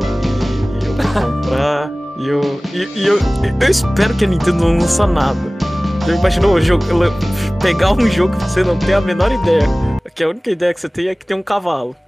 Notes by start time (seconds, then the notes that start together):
Already playing: G3 D4 C5 D5
0.00 G1 A#3 D4 E5, snare, open hi-hat, darbuka tek
0.05 F4
0.23 snare, open hi-hat, darbuka dum
0.41 snare, open hi-hat, darbuka tek
0.63 darbuka tek, darbuka dum
0.81 snare, open hi-hat, darbuka tek
1.03 snare, open hi-hat
1.21 D2 D5, darbuka tek
1.42 snare, open hi-hat, darbuka tek
1.61 reverse cymbal
2.43 snare
2.64 snare
3.04 snare
3.17 C2 G3 A#3 C4 A5, kick, open hi-hat, darbuka tek
3.22 E4 G4 E5
3.43 darbuka dum
3.60 snare, open hi-hat, darbuka tek
3.83 D5, darbuka tek, darbuka dum
4.00 E5, snare, open hi-hat, darbuka tek
4.40 D2 D5, snare, open hi-hat, darbuka tek
4.62 kick, darbuka tek
4.78 A3 C4, open hi-hat, darbuka tek
4.82 D4 F4 C5
5.02 kick
5.20 D2, open hi-hat, darbuka tek
5.43 darbuka tek
5.60 D2 D5, snare, open hi-hat, darbuka tek
5.84 snare
6.01 F5, open hi-hat, darbuka tek
6.23 kick, darbuka tek
6.38 G1 G3 A#3, kick, open hi-hat, darbuka tek
6.42 D4 F4 E5
6.63 kick, darbuka dum
6.81 open hi-hat, darbuka tek
7.03 D5, snare, darbuka tek, darbuka dum
7.21 E5, snare, open hi-hat, darbuka tek
7.43 closed hi-hat
7.61 D2 D5, open hi-hat, darbuka tek
7.83 kick, darbuka tek
7.97 D5, open hi-hat
8.02 C5, darbuka tek
8.40 A#1, open hi-hat, darbuka tek
8.63 snare, darbuka tek
8.81 G1 C5, snare, open hi-hat, darbuka tek
9.21 A#4, kick, open hi-hat, darbuka tek
9.43 snare, darbuka tek, darbuka dum
9.58 C2 A#3 C4 C5, kick, open hi-hat, darbuka tek
9.63 E4 G4
9.83 darbuka dum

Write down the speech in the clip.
E eu vou comprar. e eu, e, e eu, eu espero que a Nintendo não lança nada. Já imaginou jogo, pegar um jogo que você não tem a menor ideia? Que a única ideia que você tem é que tem um cavalo.